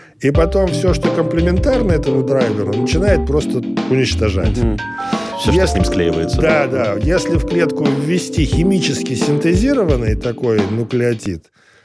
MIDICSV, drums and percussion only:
0, 0, Header, 1, 2, 480
1, 0, Start_track
1, 0, Key_signature, 0, "major"
1, 0, Tempo, 681818
1, 244, Time_signature, 4, 2, 24, 8
1, 7927, End_track
2, 0, Start_track
2, 0, Title_t, "Drums"
2, 245, Note_on_c, 9, 36, 107
2, 249, Note_on_c, 9, 42, 74
2, 316, Note_off_c, 9, 36, 0
2, 319, Note_off_c, 9, 42, 0
2, 476, Note_on_c, 9, 42, 66
2, 546, Note_off_c, 9, 42, 0
2, 619, Note_on_c, 9, 36, 80
2, 632, Note_on_c, 9, 42, 33
2, 689, Note_off_c, 9, 36, 0
2, 703, Note_off_c, 9, 42, 0
2, 737, Note_on_c, 9, 38, 100
2, 747, Note_on_c, 9, 42, 75
2, 807, Note_off_c, 9, 38, 0
2, 818, Note_off_c, 9, 42, 0
2, 979, Note_on_c, 9, 42, 62
2, 1049, Note_off_c, 9, 42, 0
2, 1101, Note_on_c, 9, 42, 36
2, 1112, Note_on_c, 9, 36, 95
2, 1172, Note_off_c, 9, 42, 0
2, 1183, Note_off_c, 9, 36, 0
2, 1218, Note_on_c, 9, 42, 85
2, 1289, Note_off_c, 9, 42, 0
2, 1336, Note_on_c, 9, 36, 90
2, 1406, Note_off_c, 9, 36, 0
2, 1451, Note_on_c, 9, 42, 65
2, 1521, Note_off_c, 9, 42, 0
2, 1696, Note_on_c, 9, 38, 100
2, 1698, Note_on_c, 9, 42, 73
2, 1766, Note_off_c, 9, 38, 0
2, 1768, Note_off_c, 9, 42, 0
2, 1921, Note_on_c, 9, 42, 63
2, 1991, Note_off_c, 9, 42, 0
2, 2059, Note_on_c, 9, 36, 82
2, 2072, Note_on_c, 9, 42, 33
2, 2129, Note_off_c, 9, 36, 0
2, 2142, Note_off_c, 9, 42, 0
2, 2166, Note_on_c, 9, 36, 109
2, 2170, Note_on_c, 9, 42, 74
2, 2236, Note_off_c, 9, 36, 0
2, 2240, Note_off_c, 9, 42, 0
2, 2398, Note_on_c, 9, 42, 69
2, 2469, Note_off_c, 9, 42, 0
2, 2556, Note_on_c, 9, 42, 29
2, 2626, Note_off_c, 9, 42, 0
2, 2655, Note_on_c, 9, 38, 98
2, 2665, Note_on_c, 9, 42, 78
2, 2725, Note_off_c, 9, 38, 0
2, 2736, Note_off_c, 9, 42, 0
2, 2899, Note_on_c, 9, 42, 61
2, 2969, Note_off_c, 9, 42, 0
2, 3018, Note_on_c, 9, 42, 32
2, 3088, Note_off_c, 9, 42, 0
2, 3124, Note_on_c, 9, 36, 87
2, 3135, Note_on_c, 9, 42, 79
2, 3194, Note_off_c, 9, 36, 0
2, 3206, Note_off_c, 9, 42, 0
2, 3255, Note_on_c, 9, 36, 91
2, 3325, Note_off_c, 9, 36, 0
2, 3367, Note_on_c, 9, 42, 68
2, 3437, Note_off_c, 9, 42, 0
2, 3609, Note_on_c, 9, 38, 104
2, 3611, Note_on_c, 9, 42, 72
2, 3680, Note_off_c, 9, 38, 0
2, 3682, Note_off_c, 9, 42, 0
2, 3836, Note_on_c, 9, 42, 58
2, 3906, Note_off_c, 9, 42, 0
2, 3987, Note_on_c, 9, 42, 34
2, 4058, Note_off_c, 9, 42, 0
2, 4083, Note_on_c, 9, 36, 107
2, 4085, Note_on_c, 9, 42, 69
2, 4153, Note_off_c, 9, 36, 0
2, 4155, Note_off_c, 9, 42, 0
2, 4314, Note_on_c, 9, 42, 66
2, 4384, Note_off_c, 9, 42, 0
2, 4457, Note_on_c, 9, 36, 81
2, 4469, Note_on_c, 9, 42, 30
2, 4527, Note_off_c, 9, 36, 0
2, 4540, Note_off_c, 9, 42, 0
2, 4572, Note_on_c, 9, 38, 97
2, 4582, Note_on_c, 9, 42, 73
2, 4642, Note_off_c, 9, 38, 0
2, 4653, Note_off_c, 9, 42, 0
2, 4818, Note_on_c, 9, 42, 61
2, 4888, Note_off_c, 9, 42, 0
2, 4934, Note_on_c, 9, 42, 36
2, 4949, Note_on_c, 9, 36, 92
2, 5005, Note_off_c, 9, 42, 0
2, 5019, Note_off_c, 9, 36, 0
2, 5053, Note_on_c, 9, 42, 82
2, 5124, Note_off_c, 9, 42, 0
2, 5173, Note_on_c, 9, 36, 89
2, 5243, Note_off_c, 9, 36, 0
2, 5282, Note_on_c, 9, 42, 66
2, 5353, Note_off_c, 9, 42, 0
2, 5530, Note_on_c, 9, 38, 109
2, 5532, Note_on_c, 9, 42, 69
2, 5600, Note_off_c, 9, 38, 0
2, 5603, Note_off_c, 9, 42, 0
2, 5756, Note_on_c, 9, 42, 61
2, 5826, Note_off_c, 9, 42, 0
2, 5895, Note_on_c, 9, 36, 88
2, 5903, Note_on_c, 9, 42, 32
2, 5965, Note_off_c, 9, 36, 0
2, 5973, Note_off_c, 9, 42, 0
2, 6001, Note_on_c, 9, 36, 104
2, 6001, Note_on_c, 9, 42, 77
2, 6071, Note_off_c, 9, 42, 0
2, 6072, Note_off_c, 9, 36, 0
2, 6232, Note_on_c, 9, 42, 66
2, 6302, Note_off_c, 9, 42, 0
2, 6387, Note_on_c, 9, 42, 33
2, 6457, Note_off_c, 9, 42, 0
2, 6489, Note_on_c, 9, 38, 92
2, 6499, Note_on_c, 9, 42, 78
2, 6559, Note_off_c, 9, 38, 0
2, 6570, Note_off_c, 9, 42, 0
2, 6720, Note_on_c, 9, 36, 100
2, 6734, Note_on_c, 9, 42, 61
2, 6790, Note_off_c, 9, 36, 0
2, 6804, Note_off_c, 9, 42, 0
2, 6855, Note_on_c, 9, 42, 34
2, 6926, Note_off_c, 9, 42, 0
2, 6962, Note_on_c, 9, 36, 90
2, 6972, Note_on_c, 9, 42, 85
2, 7032, Note_off_c, 9, 36, 0
2, 7042, Note_off_c, 9, 42, 0
2, 7093, Note_on_c, 9, 36, 92
2, 7163, Note_off_c, 9, 36, 0
2, 7206, Note_on_c, 9, 42, 63
2, 7277, Note_off_c, 9, 42, 0
2, 7347, Note_on_c, 9, 42, 32
2, 7417, Note_off_c, 9, 42, 0
2, 7452, Note_on_c, 9, 38, 101
2, 7454, Note_on_c, 9, 42, 69
2, 7522, Note_off_c, 9, 38, 0
2, 7524, Note_off_c, 9, 42, 0
2, 7678, Note_on_c, 9, 42, 59
2, 7748, Note_off_c, 9, 42, 0
2, 7829, Note_on_c, 9, 42, 33
2, 7899, Note_off_c, 9, 42, 0
2, 7927, End_track
0, 0, End_of_file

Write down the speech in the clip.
и потом все, что комплементарно этому драйверу, начинает просто уничтожать. Угу. Все, Если, что с ним склеивается. Да, да, да. Если в клетку ввести химически синтезированный такой нуклеотид,